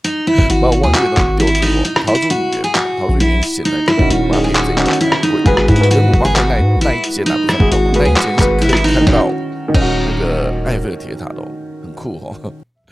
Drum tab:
CC |------------------------------------------------|------------------------------------------------|------------------------------------------------|------------------------------------------------|
HH |x-----------x-----x-----x-----x-----x-x-x-o-----|x-----x-x-x-x-----x--x--x-----------x-----x-----|x-----------x-----o-----x-----x-x-x-x-----x-----|x-----x-x-x-x-----x--x--x-----------x-----x-----|
CP |------------------------x-----x-----------------|------------------------x-----------------------|------------------------x-----x--x--------------|------------------------x-----------------------|
SD |------------------------------------------------|---r--------------------------------------------|------r--------------------------------r--------|---r--------------------------------------------|
BD |---------o--------------------o-----------------|------------------------------------------------|---------o--------------------------------------|o-----o-----------o-----------------------------|

CC |------------------------------------------------|------------------x-----------------------------|------------------------------------------------|
HH |x-----------x-----x-----x-----x-----x-x-x-o-----|------------------------------------------------|------------------------------------------------|
CP |------------------------x-----x-----------------|------------------------------------------------|------------------------------------------------|
SD |------r--------------------------------r--------|o-----------------------------------------------|------------------------------------------------|
BD |---------o--------------------o-----------------|o-----------------o-----------------------------|------------------------------------------------|